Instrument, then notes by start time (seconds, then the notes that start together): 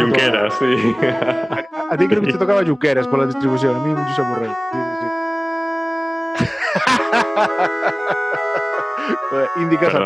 bandoneon
0.07 E4
0.17 D#4
0.25 E4
0.36 G#4
0.48 F#4
0.98 E4
1.23 E4
1.49 E4
1.72 D#4
1.97 C#4
2.22 B3
2.96 B3
3.33 C#4
3.46 D#4
3.95 F#4
4.33 A4
4.47 F#4
4.71 E4
6.98 E4 G#4 C#5
7.48 G#4 B4 E5
7.98 B4 F#5
8.35 G#4 B4 E5
8.72 F#4 A4 D#5
9.22 F#4 A4 C#5
9.73 E5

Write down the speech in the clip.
Junqueras, sí. A, a- a ti creo que te tocaba Junqueras pola distribución, a mí Josep Borrell. Sí, sí, sí. Índica Perdón,